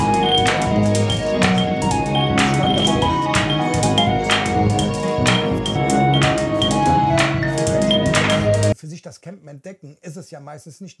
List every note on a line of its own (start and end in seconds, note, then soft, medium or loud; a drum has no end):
0.00 0.66 G#1 loud
0.00 7.42 G#3 medium
0.00 0.44 A#3 medium
0.00 2.29 C#4 loud
0.00 0.53 E4 medium
0.00 8.72 F#4 medium
0.00 1.09 G#4 medium
0.00 0.85 C#5 medium
0.00 0.64 D#5 loud
0.00 0.24 G#5 loud
0.11 0.22 G#3 medium
0.11 1.91 A#4 medium
0.11 closed hi-hat soft
0.22 0.52 G#3 medium
0.22 2.59 C#5 medium
0.22 0.72 F#5 loud
0.22 claves soft
0.26 claves soft
0.29 claves soft
0.32 claves medium
0.35 1.01 B3 medium
0.35 kick loud
0.35 closed hi-hat soft
0.35 claves medium
0.47 1.96 D#3 medium
0.47 clap loud
0.47 closed hi-hat medium
0.62 closed hi-hat medium
0.66 kick loud
0.71 1.02 G#2 loud
0.71 1.33 G#3 loud
0.71 1.44 D#5 loud
0.86 closed hi-hat soft
0.95 3.65 A#3 medium
0.95 closed hi-hat medium
1.10 1.66 G#4 medium
1.10 kick loud
1.10 closed hi-hat soft
1.10 claves medium
1.12 closed hi-hat soft
1.14 closed hi-hat soft
1.17 closed hi-hat soft
1.19 closed hi-hat soft
1.23 closed hi-hat soft
1.26 closed hi-hat soft
1.30 1.59 B1 medium
1.30 1.57 G#3 loud
1.30 closed hi-hat soft
1.43 2.05 D#4 medium
1.43 1.57 F#5 loud
1.43 kick loud
1.43 clap loud
1.43 closed hi-hat medium
1.58 1.68 D#1 medium
1.58 1.96 G#3 medium
1.58 1.80 F#5 medium
1.58 closed hi-hat soft
1.58 claves medium
1.67 1.83 G#1 medium
1.67 3.94 G#4 medium
1.82 1.88 C#2 loud
1.82 1.93 A#5 loud
1.82 kick loud
1.82 closed hi-hat medium
1.91 2.58 C#2 loud
1.91 3.59 C#3 medium
1.91 2.17 G#5 loud
1.91 kick loud
1.91 closed hi-hat medium
2.06 2.60 D#4 medium
2.06 closed hi-hat soft
2.15 3.25 C#5 medium
2.15 2.88 F#5 loud
2.15 claves soft
2.18 3.59 E3 medium
2.18 claves soft
2.21 claves soft
2.24 claves soft
2.30 2.39 C#4 medium
2.30 4.48 D#5 medium
2.30 kick loud
2.39 2.87 C#4 medium
2.39 clap loud
2.39 closed hi-hat medium
2.54 3.17 E4 medium
2.54 closed hi-hat medium
2.63 2.95 G#1 loud
2.63 3.64 G#3 medium
2.63 kick loud
2.63 claves soft
2.67 claves soft
2.70 claves soft
2.74 closed hi-hat soft
2.74 claves soft
2.78 claves medium
2.80 claves medium
2.82 claves medium
2.85 3.34 C#4 loud
2.85 3.03 G#5 loud
2.85 closed hi-hat medium
2.85 claves medium
2.94 kick loud
3.02 3.08 E2 medium
3.02 3.27 B5 loud
3.02 closed hi-hat soft
3.02 claves medium
3.11 5.81 D#4 medium
3.26 5.17 C#5 medium
3.26 3.61 G#5 loud
3.35 3.49 C#4 medium
3.35 kick loud
3.35 clap loud
3.35 closed hi-hat medium
3.50 6.13 C#4 medium
3.50 claves soft
3.59 4.28 B3 medium
3.59 3.84 F#5 medium
3.66 5.75 A#4 medium
3.74 4.78 D#3 medium
3.74 kick loud
3.74 closed hi-hat medium
3.83 4.50 G#1 loud
3.83 3.97 G#5 loud
3.83 closed hi-hat medium
3.98 4.45 G#3 loud
3.98 6.43 C#5 medium
3.98 4.08 F5 medium
3.98 closed hi-hat soft
3.98 claves medium
4.07 5.03 F#5 loud
4.07 kick loud
4.22 4.76 A#3 medium
4.31 5.41 G#4 medium
4.31 clap loud
4.31 closed hi-hat medium
4.31 claves medium
4.46 4.54 G#3 medium
4.46 kick soft
4.46 closed hi-hat medium
4.48 kick medium
4.50 kick medium
4.53 4.86 G#2 loud
4.53 4.84 G#3 medium
4.53 kick medium
4.55 kick medium
4.59 kick medium
4.62 kick medium
4.66 5.33 B3 medium
4.66 kick medium
4.66 closed hi-hat soft
4.79 5.80 D#3 medium
4.79 kick loud
4.79 closed hi-hat medium
4.79 claves medium
4.94 closed hi-hat soft
5.00 5.50 G#3 loud
5.00 closed hi-hat soft
5.03 closed hi-hat soft
5.08 closed hi-hat soft
5.11 closed hi-hat soft
5.18 5.33 B1 medium
5.18 kick loud
5.27 7.43 A#3 medium
5.27 clap loud
5.27 closed hi-hat medium
5.27 claves soft
5.32 claves soft
5.35 claves medium
5.42 5.57 G#1 loud
5.42 7.57 G#4 medium
5.51 5.65 G#3 medium
5.51 kick loud
5.66 5.72 G#1 medium
5.66 5.81 G#3 medium
5.66 closed hi-hat medium
5.66 claves medium
5.75 6.42 C#2 loud
5.75 7.43 C#3 medium
5.75 6.44 E4 medium
5.75 6.24 F#5 loud
5.90 6.94 G#3 medium
5.90 closed hi-hat medium
5.99 7.43 E3 medium
6.13 6.61 C#4 loud
6.13 8.32 F#5 medium
6.13 claves medium
6.23 6.72 D#5 loud
6.23 kick loud
6.23 clap loud
6.23 closed hi-hat medium
6.38 6.92 D#4 medium
6.38 closed hi-hat medium
6.47 6.78 G#1 loud
6.47 8.38 C#5 medium
6.62 6.71 C#4 medium
6.62 kick loud
6.62 closed hi-hat soft
6.62 claves medium
6.71 7.19 C#4 medium
6.71 7.11 G#5 loud
6.71 closed hi-hat medium
6.86 6.92 E2 medium
6.86 8.12 E4 medium
6.86 closed hi-hat soft
6.95 7.48 G#3 medium
6.95 kick medium
7.03 kick medium
7.10 7.44 E5 loud
7.10 kick medium
7.19 8.72 C#4 loud
7.19 clap loud
7.19 closed hi-hat medium
7.34 kick loud
7.43 8.72 G#3 medium
7.43 7.97 A#3 medium
7.43 8.72 D#5 loud
7.43 claves medium
7.58 8.63 G#4 medium
7.58 closed hi-hat medium
7.67 8.34 G#1 loud
7.67 7.81 G#3 medium
7.67 kick loud
7.67 closed hi-hat medium
7.79 8.08 G#3 medium
7.79 8.72 A#4 medium
7.79 closed hi-hat soft
7.91 8.60 B3 medium
7.91 claves medium
8.06 8.72 D#3 medium
8.06 kick loud
8.06 closed hi-hat soft
8.15 8.72 C#5 medium
8.15 clap loud
8.15 closed hi-hat medium
8.23 clap medium
8.30 8.72 G#3 loud
8.30 clap medium
8.30 closed hi-hat medium
8.30 claves medium
8.39 8.71 G#2 loud
8.39 kick loud
8.54 8.72 A#3 medium
8.54 closed hi-hat soft
8.63 8.72 G#4 medium
8.63 closed hi-hat medium